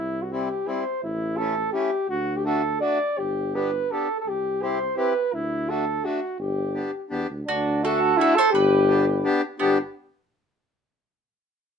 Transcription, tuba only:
Already playing: C2
1.03 A1
2.09 D2
3.18 G1
4.26 C2
5.33 D2
6.39 G1
7.11 E2
7.30 D2
7.48 D2
8.54 G1
9.61 G1

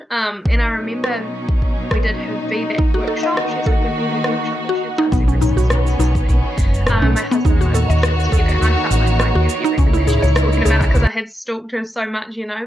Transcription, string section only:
0.45 B2 F#3 C#4 D#4
2.78 D#3 A#3 F#4
5.12 D#3 B3 C#4
7.45 D#3 A#3 D#4 F#4
9.77 C#3 G#3 E4

